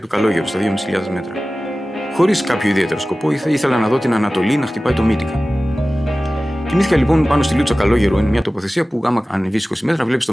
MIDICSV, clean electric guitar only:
0, 0, Header, 1, 2, 480
1, 0, Start_track
1, 0, Tempo, 589971
1, 146, Time_signature, 4, 2, 24, 8
1, 6852, End_track
2, 0, Start_track
2, 0, Title_t, "Clean electric guitar"
2, 0, Program_c, 0, 27
2, 141, Note_on_c, 0, 49, 72
2, 148, Note_on_c, 0, 56, 70
2, 153, Note_on_c, 0, 60, 78
2, 158, Note_on_c, 0, 65, 77
2, 365, Note_off_c, 0, 65, 0
2, 374, Note_on_c, 0, 65, 42
2, 378, Note_off_c, 0, 60, 0
2, 383, Note_off_c, 0, 49, 0
2, 387, Note_off_c, 0, 56, 0
2, 388, Note_on_c, 0, 60, 40
2, 398, Note_on_c, 0, 56, 37
2, 1098, Note_on_c, 0, 49, 58
2, 1100, Note_off_c, 0, 65, 0
2, 1104, Note_off_c, 0, 56, 0
2, 1105, Note_off_c, 0, 60, 0
2, 1107, Note_on_c, 0, 56, 59
2, 1114, Note_on_c, 0, 60, 56
2, 1120, Note_on_c, 0, 65, 61
2, 1567, Note_off_c, 0, 49, 0
2, 1577, Note_on_c, 0, 49, 53
2, 1581, Note_off_c, 0, 56, 0
2, 1583, Note_off_c, 0, 60, 0
2, 1585, Note_on_c, 0, 56, 54
2, 1591, Note_off_c, 0, 65, 0
2, 1593, Note_on_c, 0, 60, 61
2, 1601, Note_on_c, 0, 65, 61
2, 2056, Note_on_c, 0, 52, 74
2, 2060, Note_off_c, 0, 56, 0
2, 2061, Note_off_c, 0, 49, 0
2, 2063, Note_on_c, 0, 59, 71
2, 2065, Note_off_c, 0, 60, 0
2, 2069, Note_on_c, 0, 63, 73
2, 2070, Note_off_c, 0, 65, 0
2, 2073, Note_on_c, 0, 68, 72
2, 2291, Note_off_c, 0, 68, 0
2, 2301, Note_off_c, 0, 52, 0
2, 2301, Note_on_c, 0, 68, 42
2, 2304, Note_off_c, 0, 59, 0
2, 2305, Note_off_c, 0, 63, 0
2, 2315, Note_on_c, 0, 63, 40
2, 2324, Note_on_c, 0, 59, 38
2, 3011, Note_off_c, 0, 59, 0
2, 3013, Note_on_c, 0, 52, 59
2, 3021, Note_on_c, 0, 59, 64
2, 3023, Note_off_c, 0, 68, 0
2, 3025, Note_off_c, 0, 63, 0
2, 3028, Note_on_c, 0, 63, 66
2, 3037, Note_on_c, 0, 68, 63
2, 3483, Note_off_c, 0, 52, 0
2, 3490, Note_off_c, 0, 59, 0
2, 3493, Note_on_c, 0, 52, 52
2, 3499, Note_on_c, 0, 59, 53
2, 3503, Note_off_c, 0, 68, 0
2, 3505, Note_off_c, 0, 63, 0
2, 3508, Note_on_c, 0, 63, 51
2, 3512, Note_on_c, 0, 68, 61
2, 3968, Note_off_c, 0, 52, 0
2, 3971, Note_on_c, 0, 51, 72
2, 3981, Note_off_c, 0, 59, 0
2, 3984, Note_on_c, 0, 58, 75
2, 3989, Note_off_c, 0, 68, 0
2, 3992, Note_off_c, 0, 63, 0
2, 3995, Note_on_c, 0, 61, 80
2, 4003, Note_on_c, 0, 67, 79
2, 4923, Note_off_c, 0, 51, 0
2, 4933, Note_on_c, 0, 51, 65
2, 4935, Note_off_c, 0, 58, 0
2, 4945, Note_on_c, 0, 58, 62
2, 4947, Note_off_c, 0, 61, 0
2, 4947, Note_off_c, 0, 67, 0
2, 4950, Note_on_c, 0, 61, 61
2, 4957, Note_on_c, 0, 67, 64
2, 5403, Note_off_c, 0, 51, 0
2, 5413, Note_off_c, 0, 58, 0
2, 5413, Note_on_c, 0, 51, 57
2, 5422, Note_on_c, 0, 58, 54
2, 5427, Note_off_c, 0, 67, 0
2, 5428, Note_off_c, 0, 61, 0
2, 5431, Note_on_c, 0, 61, 57
2, 5437, Note_on_c, 0, 67, 68
2, 5880, Note_off_c, 0, 51, 0
2, 5890, Note_on_c, 0, 51, 67
2, 5895, Note_off_c, 0, 58, 0
2, 5904, Note_on_c, 0, 58, 71
2, 5910, Note_off_c, 0, 67, 0
2, 5913, Note_off_c, 0, 61, 0
2, 5916, Note_on_c, 0, 61, 80
2, 5924, Note_on_c, 0, 67, 88
2, 6843, Note_off_c, 0, 51, 0
2, 6849, Note_off_c, 0, 58, 0
2, 6852, Note_off_c, 0, 61, 0
2, 6852, Note_off_c, 0, 67, 0
2, 6852, End_track
0, 0, End_of_file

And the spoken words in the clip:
του Καλόγερου, στα 2.500 μέτρα. Χωρίς κάποιο ιδιαίτερο σκοπό, ήθελα να δω την Ανατολή να χτυπάει το Μύτικα. Κοιμήθηκα λοιπόν πάνω στη Λούτσα Καλόγερου, μια τοποθεσία που άμα ανεβείς 20 μέτρα, βλέπεις το